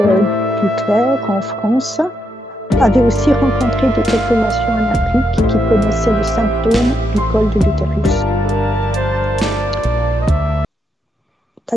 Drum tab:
HH |------|xxxxxx|xxxxxx|xxxxxx|
SD |------|---o--|---o--|---o--|
BD |------|o----o|o----o|o----o|